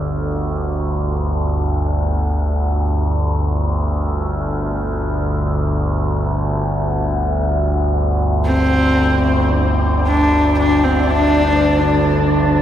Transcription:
0.00 12.62 G1 medium
0.00 12.62 D2 medium
8.46 9.47 C4 medium
8.46 12.62 D4 medium
8.46 12.62 D5 medium
10.07 10.55 D4 medium
10.59 10.86 D4 medium
10.84 11.12 C4 medium
11.10 12.15 D4 loud

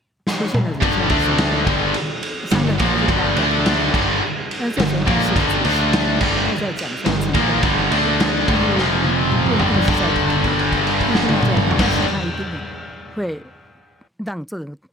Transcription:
0.27 snare medium
0.54 mid tom medium
0.82 1.08 G1 medium
0.82 1.09 G2 medium
0.82 1.08 D3 loud
0.82 1.10 G3 loud
0.82 kick loud
0.82 ride loud
1.09 1.63 D2 medium
1.09 1.65 D3 medium
1.09 1.66 A3 loud
1.09 1.66 D4 loud
1.09 kick loud
1.09 ride medium
1.38 snare loud
1.38 ride loud
1.66 1.93 G1 loud
1.66 1.94 G2 loud
1.66 1.94 D3 loud
1.66 1.94 G3 loud
1.66 kick loud
1.66 ride medium
1.94 ride loud
2.23 ride medium
2.51 2.78 G1 medium
2.51 2.75 G2 medium
2.51 2.75 D3 medium
2.51 snare loud
2.51 ride loud
2.79 3.07 A#1 medium
2.79 3.08 A#2 medium
2.79 3.08 F3 medium
2.79 3.08 A#3 medium
2.79 kick loud
2.79 ride medium
3.08 3.35 G1 medium
3.08 3.36 G2 medium
3.08 3.35 D3 loud
3.08 3.36 G3 loud
3.08 kick loud
3.08 ride loud
3.36 3.90 D2 loud
3.36 3.93 D3 medium
3.36 3.93 A3 medium
3.36 3.93 D4 loud
3.36 ride medium
3.66 snare loud
3.66 ride loud
3.94 4.20 G1 medium
3.94 4.21 G2 loud
3.94 4.21 D3 medium
3.94 4.22 G3 loud
3.94 kick loud
3.94 crash medium
4.51 ride medium
4.78 5.05 G1 medium
4.78 5.02 G2 medium
4.78 5.02 D3 medium
4.78 snare loud
4.78 ride medium
5.06 5.34 A#1 medium
5.06 5.34 A#2 medium
5.06 5.35 F3 medium
5.06 5.35 A#3 medium
5.06 kick loud
5.06 ride medium
5.35 5.62 G1 medium
5.35 5.63 G2 medium
5.35 5.63 D3 loud
5.35 5.63 G3 loud
5.35 kick loud
5.35 ride medium
5.64 6.17 D2 loud
5.64 6.20 D3 medium
5.64 6.20 A3 loud
5.64 6.21 D4 loud
5.64 ride medium
5.93 snare loud
5.93 ride loud
6.21 6.48 G1 medium
6.21 6.48 G2 medium
6.21 6.49 D3 loud
6.21 6.49 G3 loud
6.21 kick loud
6.21 crash loud
6.79 ride medium
7.06 7.33 G1 medium
7.06 7.28 G2 medium
7.06 7.29 D3 medium
7.06 snare loud
7.06 ride medium
7.34 7.61 A#1 medium
7.34 7.61 A#2 medium
7.34 7.62 F3 medium
7.34 7.62 A#3 medium
7.34 kick loud
7.34 ride medium
7.63 7.89 G1 medium
7.63 7.90 G2 loud
7.63 7.89 D3 loud
7.63 7.90 G3 loud
7.63 kick loud
7.63 ride loud
7.91 8.43 D2 medium
7.91 8.46 D3 medium
7.91 8.46 A3 medium
7.91 8.47 D4 medium
7.91 ride medium
8.20 snare loud
8.20 ride loud
8.47 8.74 G1 medium
8.47 8.75 G2 loud
8.47 8.75 D3 loud
8.47 8.75 G3 loud
8.47 kick loud
8.47 ride medium
8.75 9.56 F1 medium
8.75 9.59 F2 medium
8.75 9.60 C3 medium
8.75 9.60 F3 medium
8.75 snare medium
9.04 high tom medium
9.32 mid tom medium
9.46 mid tom medium
9.60 9.86 G1 medium
9.60 9.85 G2 medium
9.60 9.87 D3 medium
9.60 9.88 G3 medium
9.60 floor tom loud
9.74 floor tom medium
9.86 11.68 G1 medium
9.86 11.77 G2 loud
9.86 11.79 D3 medium
9.86 kick loud
9.86 crash medium
9.90 11.81 G3 loud
10.16 kick medium
10.16 crash soft
10.30 crash soft
10.44 kick medium
10.44 crash soft
10.59 crash soft
10.72 kick medium
10.72 crash medium
10.87 crash medium
11.01 kick medium
11.01 crash medium
11.15 snare medium
11.29 high tom loud
11.43 mid tom loud
11.57 mid tom loud
11.71 floor tom loud
11.77 12.03 G1 medium
11.77 12.04 G2 medium
11.77 12.05 D3 medium
11.77 kick loud
11.77 snare loud
11.77 crash loud
11.81 12.06 G3 loud

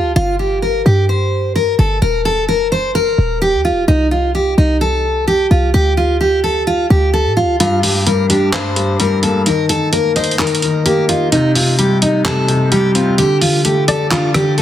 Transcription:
0.00 0.15 D2 loud
0.00 0.11 F4 medium
0.16 0.83 G1 loud
0.16 0.35 F4 loud
0.39 0.58 G4 medium
0.62 0.81 A#4 medium
0.86 1.75 G2 loud
0.86 1.04 G4 medium
1.09 1.53 C5 medium
1.55 1.74 A#4 medium
1.79 2.01 G1 loud
1.79 1.97 A4 medium
2.02 2.86 D#1 loud
2.02 2.21 A#4 medium
2.25 2.44 A4 loud
2.48 2.67 A#4 medium
2.72 2.90 C5 medium
2.84 3.03 G1 medium
2.95 3.39 A#4 medium
3.01 3.17 D#1 loud
3.18 3.55 D#1 loud
3.42 3.60 G4 medium
3.54 3.72 D#2 loud
3.65 3.83 F4 medium
3.71 3.87 D#1 loud
3.88 4.55 C2 loud
3.88 4.07 D#4 loud
4.11 4.30 F4 medium
4.35 4.53 G4 medium
4.58 5.47 C2 loud
4.58 4.76 D#4 medium
4.81 5.25 A4 medium
5.28 5.46 G4 medium
5.51 5.73 C2 loud
5.51 5.69 F4 medium
5.74 6.86 D2 loud
5.74 5.92 G4 loud
5.97 6.16 F4 medium
6.21 6.39 G4 medium
6.44 6.62 A4 medium
6.67 6.86 F4 loud
6.90 7.27 D2 loud
6.90 7.09 G4 medium
7.14 7.32 A4 medium
7.26 7.44 A2 loud
7.37 7.55 F4 medium
7.43 7.59 D2 loud
7.60 7.82 G2 medium
7.60 7.79 F4 loud
7.60 closed hi-hat medium
7.83 8.51 G2 medium
7.83 8.02 G4 medium
7.83 open hi-hat medium
8.07 8.98 G3 medium
8.07 8.25 A#4 medium
8.07 closed hi-hat medium
8.30 9.46 D4 loud
8.30 8.49 G4 medium
8.30 closed hi-hat medium
8.53 8.75 G2 medium
8.53 8.97 C5 medium
8.53 clap loud
8.53 closed hi-hat medium
8.76 9.46 G2 medium
8.76 closed hi-hat medium
9.00 9.46 G3 medium
9.00 9.18 A#4 medium
9.00 closed hi-hat medium
9.23 9.46 A#3 medium
9.23 9.42 A4 medium
9.23 closed hi-hat medium
9.46 9.68 D#3 medium
9.46 9.65 A#4 medium
9.46 closed hi-hat medium
9.69 10.38 D#3 medium
9.69 9.88 A4 medium
9.69 closed hi-hat medium
9.93 10.84 A#3 medium
9.93 10.11 A#4 medium
9.93 closed hi-hat medium
10.16 10.34 C5 medium
10.16 11.32 D#5 loud
10.16 closed hi-hat soft
10.24 closed hi-hat medium
10.31 closed hi-hat medium
10.39 10.61 D#3 medium
10.39 10.83 A#4 medium
10.39 clap loud
10.39 closed hi-hat medium
10.47 closed hi-hat medium
10.55 closed hi-hat medium
10.62 11.32 D#3 medium
10.62 closed hi-hat medium
10.86 11.32 A#3 loud
10.86 11.04 G4 medium
10.86 closed hi-hat medium
11.09 11.32 D#4 medium
11.09 11.27 F4 medium
11.09 closed hi-hat medium
11.32 11.54 C3 medium
11.32 11.51 D#4 loud
11.32 closed hi-hat medium
11.55 12.24 C3 medium
11.55 11.74 F4 medium
11.55 open hi-hat medium
11.79 12.70 G3 medium
11.79 11.97 G4 medium
11.79 closed hi-hat medium
12.02 13.18 D#4 loud
12.02 12.21 D#4 medium
12.02 closed hi-hat medium
12.25 12.47 C3 medium
12.25 12.69 A4 medium
12.25 clap loud
12.25 closed hi-hat medium
12.48 13.18 C3 medium
12.48 closed hi-hat medium
12.72 13.18 G3 medium
12.72 12.90 G4 medium
12.72 closed hi-hat medium
12.95 13.18 C4 medium
12.95 13.14 F4 medium
12.95 closed hi-hat medium
13.18 13.40 D3 medium
13.18 13.37 G4 loud
13.18 closed hi-hat medium
13.41 14.10 D3 medium
13.41 13.60 F4 medium
13.41 open hi-hat medium
13.65 14.56 A3 medium
13.65 13.83 G4 medium
13.65 closed hi-hat medium
13.88 14.07 A4 medium
13.88 14.62 D5 loud
13.88 closed hi-hat medium
14.11 14.33 D3 medium
14.11 14.30 F4 loud
14.11 clap loud
14.11 closed hi-hat medium
14.34 14.62 D3 medium
14.34 14.53 G4 medium
14.34 cross-stick loud
14.34 closed hi-hat medium
14.58 14.62 A3 medium
14.58 14.62 A4 medium
14.58 closed hi-hat soft

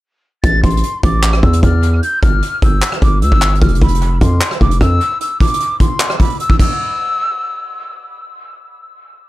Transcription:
0.44 0.63 A1 loud
0.44 0.61 A6 medium
0.44 kick loud
0.44 closed hi-hat medium
0.63 0.83 A1 loud
0.63 1.01 C6 medium
0.63 kick loud
0.63 closed hi-hat medium
0.70 closed hi-hat medium
0.77 closed hi-hat medium
0.83 closed hi-hat medium
1.03 1.41 A1 loud
1.03 1.41 D6 medium
1.03 kick loud
1.03 closed hi-hat loud
1.23 clap loud
1.23 closed hi-hat medium
1.33 cross-stick medium
1.43 1.62 E2 loud
1.43 1.60 E6 medium
1.43 kick medium
1.43 closed hi-hat soft
1.53 closed hi-hat medium
1.63 2.01 E2 loud
1.63 2.00 F6 medium
1.63 kick loud
1.63 closed hi-hat medium
1.83 closed hi-hat medium
2.02 2.20 G6 loud
2.02 closed hi-hat medium
2.22 2.42 G1 loud
2.22 2.60 F6 medium
2.22 kick loud
2.22 closed hi-hat medium
2.42 closed hi-hat medium
2.62 2.81 G1 loud
2.62 3.00 E6 medium
2.62 kick loud
2.62 closed hi-hat medium
2.82 clap loud
2.82 closed hi-hat medium
2.92 cross-stick medium
3.02 3.23 G1 loud
3.02 3.19 D6 medium
3.02 kick medium
3.02 closed hi-hat medium
3.22 3.31 D2 loud
3.22 3.59 E6 loud
3.22 closed hi-hat medium
3.32 3.60 G1 loud
3.32 kick medium
3.42 clap medium
3.42 closed hi-hat soft
3.48 closed hi-hat medium
3.55 closed hi-hat medium
3.61 3.81 F1 loud
3.61 3.79 F6 medium
3.61 kick loud
3.61 closed hi-hat medium
3.68 closed hi-hat medium
3.75 closed hi-hat medium
3.81 4.20 F1 loud
3.81 4.19 B5 medium
3.81 kick loud
3.81 closed hi-hat medium
3.88 closed hi-hat medium
3.95 closed hi-hat medium
4.01 closed hi-hat medium
4.21 4.40 F2 loud
4.21 4.59 C6 medium
4.21 kick loud
4.21 closed hi-hat medium
4.41 clap loud
4.41 closed hi-hat medium
4.51 cross-stick loud
4.61 4.80 F1 loud
4.61 4.78 D6 medium
4.61 kick medium
4.61 closed hi-hat soft
4.71 closed hi-hat medium
4.81 5.00 F2 loud
4.81 5.18 E6 medium
4.81 kick medium
4.81 cross-stick medium
4.81 closed hi-hat medium
5.01 closed hi-hat medium
5.21 5.38 E6 medium
5.21 closed hi-hat medium
5.40 5.78 D6 medium
5.40 kick loud
5.40 closed hi-hat soft
5.40 open hi-hat medium
5.47 closed hi-hat medium
5.54 closed hi-hat medium
5.60 closed hi-hat medium
5.80 6.17 C6 medium
5.80 kick loud
5.80 closed hi-hat medium
6.00 clap loud
6.00 closed hi-hat medium
6.10 cross-stick medium
6.20 6.37 B5 medium
6.20 kick medium
6.20 closed hi-hat medium
6.25 closed hi-hat medium
6.30 closed hi-hat medium
6.35 closed hi-hat soft
6.40 6.58 E6 medium
6.40 closed hi-hat medium
6.50 kick medium
6.59 7.95 E6 medium
6.59 kick loud
6.59 crash medium

